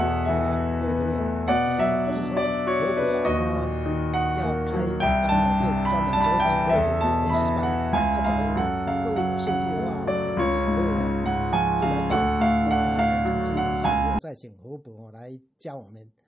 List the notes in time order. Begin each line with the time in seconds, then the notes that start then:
Already playing: E2 A4 E5 F#5
0.00 B2
0.25 E3 A4 E5
0.88 B3
1.18 A3
1.48 B2 D5 F#5
1.78 F#3 E5
2.07 D4
2.37 D5
2.67 F#4 C#5
2.96 D4 B4
3.25 D#2 F#4 D#5
3.55 A#2
3.85 D#3
4.14 F#5
4.44 A#3
4.73 F#3
5.00 C2 E5 G5
5.29 G2 A5
5.60 C3
5.85 B5
6.13 G3 A5
6.21 A5 B5
6.40 G5
6.45 E3
6.69 A4 E5
6.75 E2
7.01 B2 A5
7.29 E3 B5
7.34 E5
7.63 F#5
7.92 C#2 F5 G#5
8.24 G#2 F5
8.55 F#2 A4 F#5
8.86 C#3 F5
9.16 F#3 F#5
9.46 C#3 F#5
9.76 A3
10.07 F#3 D5
10.37 C#2 F4 C#5
10.67 G#2
10.96 C#3
11.24 G#2 F#5
11.52 F3 G#5
11.82 C#3 F5
12.10 D2 A4 F#5
12.39 A2 F5
12.66 D3
12.71 F#5
12.95 A2 F5
13.25 F#3
13.55 D3 F#5
13.84 C#2 F5 G#5
14.14 G#2